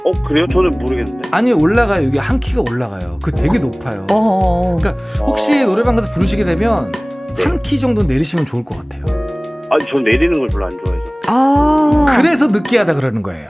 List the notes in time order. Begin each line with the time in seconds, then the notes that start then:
Already playing: D#3 A#3 F4 F#4 G#4 C#5
0.13 B1, kick, closed hi-hat
0.36 closed hi-hat
0.44 C#3 G#4
0.48 C#2 B3 D#4 F#4, kick, closed hi-hat
0.53 F#4 C#5
0.73 closed hi-hat
0.87 closed hi-hat
1.07 closed hi-hat
1.23 cross-stick, closed hi-hat
1.40 closed hi-hat
1.58 A#1, closed hi-hat
1.75 kick, closed hi-hat
1.94 G#1, closed hi-hat
2.14 closed hi-hat
2.29 kick, closed hi-hat
2.47 kick, closed hi-hat
2.66 cross-stick, closed hi-hat
2.85 closed hi-hat
3.00 C#2, closed hi-hat
3.21 closed hi-hat
3.33 D#2 D#3 A#3, kick
3.37 F4 F#4 C#5, closed hi-hat
3.58 closed hi-hat
3.73 closed hi-hat
3.92 closed hi-hat
4.09 A#4, cross-stick, closed hi-hat
4.25 closed hi-hat
4.41 B1, kick, closed hi-hat
4.63 closed hi-hat
4.75 A#1 C5, kick
4.80 C#5, closed hi-hat
4.99 closed hi-hat
5.15 kick, closed hi-hat
5.34 closed hi-hat
5.52 cross-stick, closed hi-hat
5.70 closed hi-hat
5.85 B1 D#5, kick, closed hi-hat
6.06 closed hi-hat
6.18 C#2 C#3 B3, kick, closed hi-hat
6.22 D#4 F#4 C#5
6.43 closed hi-hat
6.58 closed hi-hat
6.77 closed hi-hat
6.93 cross-stick, closed hi-hat
7.11 closed hi-hat
7.28 A#1, closed hi-hat
7.45 kick, closed hi-hat
7.65 G#1, closed hi-hat
7.84 closed hi-hat
8.00 kick, closed hi-hat
8.20 closed hi-hat
8.37 cross-stick, closed hi-hat
8.55 closed hi-hat
8.71 C#2, cross-stick, closed hi-hat
8.92 closed hi-hat
9.04 D#3 A#3, kick
9.08 F4 F#4 D#5, closed hi-hat
9.12 C#5
9.28 closed hi-hat
9.44 closed hi-hat
9.63 closed hi-hat
9.73 D#5
9.78 C#5, cross-stick, closed hi-hat
9.97 closed hi-hat
10.12 kick, closed hi-hat
10.34 closed hi-hat
10.49 A#4, kick, closed hi-hat
10.71 closed hi-hat
10.86 kick, closed hi-hat
11.06 closed hi-hat
11.23 cross-stick, closed hi-hat
11.42 closed hi-hat
11.52 D#3 A#3 A#4, kick
11.57 F4 F#4 G#4 A#4, closed hi-hat
11.78 closed hi-hat
11.89 C#3 B3, kick
11.93 D#4 F4 C#5, closed hi-hat
12.01 F#3
12.15 closed hi-hat
12.24 E4
12.30 F4, closed hi-hat
12.49 closed hi-hat
12.65 F#4, cross-stick, closed hi-hat
12.82 closed hi-hat